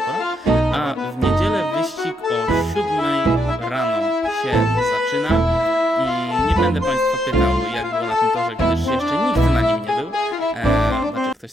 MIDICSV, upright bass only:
0, 0, Header, 1, 2, 480
1, 0, Start_track
1, 0, Key_signature, 0, "minor"
1, 0, Tempo, 509338
1, 432, Time_signature, 4, 2, 24, 8
1, 10675, End_track
2, 0, Start_track
2, 0, Title_t, "Upright bass"
2, 0, Program_c, 0, 32
2, 438, Note_on_c, 0, 35, 79
2, 635, Note_off_c, 0, 35, 0
2, 1149, Note_on_c, 0, 30, 81
2, 1348, Note_off_c, 0, 30, 0
2, 2340, Note_on_c, 0, 40, 79
2, 2541, Note_off_c, 0, 40, 0
2, 3063, Note_on_c, 0, 35, 80
2, 3263, Note_off_c, 0, 35, 0
2, 4265, Note_on_c, 0, 33, 74
2, 4468, Note_off_c, 0, 33, 0
2, 4988, Note_on_c, 0, 28, 79
2, 5191, Note_off_c, 0, 28, 0
2, 6013, Note_on_c, 0, 38, 42
2, 6067, Note_off_c, 0, 38, 0
2, 6072, Note_on_c, 0, 39, 47
2, 6119, Note_off_c, 0, 39, 0
2, 6124, Note_on_c, 0, 40, 60
2, 6176, Note_off_c, 0, 40, 0
2, 6181, Note_on_c, 0, 41, 80
2, 6387, Note_off_c, 0, 41, 0
2, 6908, Note_on_c, 0, 36, 83
2, 7110, Note_off_c, 0, 36, 0
2, 8096, Note_on_c, 0, 40, 85
2, 8301, Note_off_c, 0, 40, 0
2, 8812, Note_on_c, 0, 35, 82
2, 9019, Note_off_c, 0, 35, 0
2, 10024, Note_on_c, 0, 33, 79
2, 10229, Note_off_c, 0, 33, 0
2, 10675, End_track
0, 0, End_of_file